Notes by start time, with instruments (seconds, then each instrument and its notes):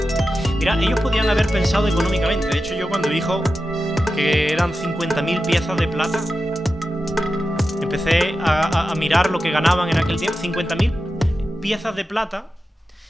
Already playing: sub bass E1, ambient pad E3 G3 B3 G4, synth texture E5
0.02 closed hi-hat
0.09 vibraphone E5, closed hi-hat
0.16 vibraphone G5, kick, closed hi-hat
0.27 high woodblock
0.35 closed hi-hat
0.45 sub bass A1, ambient pad A3 C#4 A4, vibraphone C#4, kick, closed hi-hat
0.61 closed hi-hat
0.71 sub bass A1, vibraphone E4
0.87 cross-stick, high woodblock
0.97 cross-stick, closed hi-hat
1.13 vibraphone C#4
1.22 vibraphone A4
1.39 kick, cross-stick, high woodblock
1.41 cross-stick
1.43 cross-stick, closed hi-hat
1.46 vibraphone C#5, cross-stick, closed hi-hat
1.64 vibraphone C#4, kick
1.74 vibraphone C#4, high woodblock
1.90 vibraphone E4, closed hi-hat
1.97 cross-stick, closed hi-hat
2.00 vibraphone C#5, closed hi-hat
2.05 closed hi-hat
2.09 closed hi-hat
2.16 vibraphone E5, closed hi-hat
2.26 sub bass E1, vibraphone C#4, high woodblock
2.42 vibraphone A4, closed hi-hat
2.52 ambient pad G3 B3 G4, kick, closed hi-hat, high woodblock
2.68 closed hi-hat
2.94 closed hi-hat, high woodblock
3.04 cross-stick, closed hi-hat
3.45 kick, cross-stick, closed hi-hat, cabasa, high woodblock
3.55 closed hi-hat
3.97 kick, closed hi-hat, high woodblock
4.00 high woodblock
4.02 high woodblock
4.05 cross-stick, closed hi-hat, high woodblock
4.07 high woodblock
4.11 high woodblock
4.15 high woodblock
4.19 high woodblock
4.33 kick
4.49 closed hi-hat
4.59 ambient pad A3 C#4 A4, kick, closed hi-hat
4.75 closed hi-hat
4.77 closed hi-hat
4.79 closed hi-hat
4.81 closed hi-hat, high woodblock
5.01 closed hi-hat
5.10 cross-stick, closed hi-hat
5.36 high woodblock
5.44 closed hi-hat
5.52 kick, cross-stick, cabasa
5.57 closed hi-hat
5.78 kick, high woodblock
6.04 closed hi-hat, cabasa
6.07 cabasa
6.09 cabasa
6.11 cross-stick, cabasa
6.14 cabasa
6.18 cabasa
6.22 cabasa
6.26 cabasa, high woodblock
6.56 closed hi-hat
6.66 ambient pad E3 G3 B3 G4, kick, closed hi-hat
6.82 closed hi-hat, high woodblock
7.08 closed hi-hat
7.17 cross-stick, closed hi-hat, high woodblock
7.23 high woodblock
7.26 high woodblock
7.33 high woodblock
7.40 high woodblock
7.59 kick, closed hi-hat, cabasa
7.62 closed hi-hat
7.64 closed hi-hat
7.67 closed hi-hat
7.69 closed hi-hat
7.73 closed hi-hat
7.77 closed hi-hat
7.81 closed hi-hat
8.11 kick
8.21 cross-stick, closed hi-hat, high woodblock
8.47 kick
8.63 closed hi-hat, high woodblock
8.72 ambient pad A3 C#4 A4, kick, closed hi-hat
8.89 closed hi-hat
8.95 closed hi-hat
9.14 kick, cross-stick, closed hi-hat, high woodblock
9.24 cross-stick, closed hi-hat
9.40 closed hi-hat
9.66 kick, cross-stick, closed hi-hat, cabasa, high woodblock
9.71 closed hi-hat
9.92 kick
9.94 kick
9.97 kick
9.99 kick
10.02 kick, high woodblock
10.06 kick
10.10 kick
10.14 kick
10.18 closed hi-hat, cabasa
10.24 cross-stick, closed hi-hat
10.28 closed hi-hat
10.33 closed hi-hat
10.36 closed hi-hat
10.44 closed hi-hat
10.54 high woodblock
10.70 closed hi-hat
10.79 sub bass E1, kick
11.21 sub bass E1, kick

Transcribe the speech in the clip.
Mira, ellos podían haber pensado económicamente. De hecho, yo cuando dijo que eran 50.000 piezas de plata, empecé a, mirar lo que ganaban en aquel tiempo. 50.000 piezas de plata